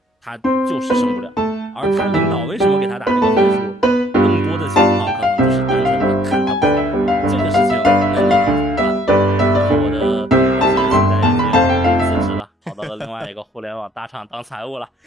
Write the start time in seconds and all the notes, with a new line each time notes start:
0.44 C4 C5 C6
0.90 B3 B4 B5
1.37 A3 A4 A5
1.83 G3 G4 G5
1.98 G3 G4 G5
2.14 E3 E4 E5
2.60 G3 G4 G5
3.06 B3 B4 B5
3.22 A3 A4 A5
3.37 G3 G4 G5
3.83 B3 B4 B5
4.14 G2 B3 F4 G4
4.76 G2 B3 F4 G4 D5 F5 A5
5.07 G5
5.23 F5
5.38 C2 C3 G4 C5 E5
5.69 G3 C4 G4 G5
5.85 F5
6.00 G1 G2 G4 C5 E5
6.31 G3 C4 G4 G5
6.47 G#5
6.62 D2 D3 B4 D5 G5
6.77 E5
6.93 G3 B3 G4
7.08 F5
7.23 G1 G2
7.39 E5
7.54 G3 B3 G4 F5
7.70 E5
7.85 G1 G2 B4 D5 F5
8.01 E5
8.16 G3 B3 G4 D5
8.31 F5
8.47 D2 D3
8.77 G3 B3 G4 E5
9.08 G1 G2 G4 B4 D5
9.39 G3 B3 G4 E5
9.55 D5
9.70 D2 D3
10.00 G3 B3 G4
10.31 C2 C3 G4 C5 E5
10.61 G3 C4 G4 A5
10.77 B5
10.91 G1 G2 E5 G5 C6
11.23 E1 E2 A5
11.39 B5
11.53 F1 F2 C5 F5 A5
11.69 G5
11.84 A3 C4 F4 F5
11.99 E5
12.15 G1 G2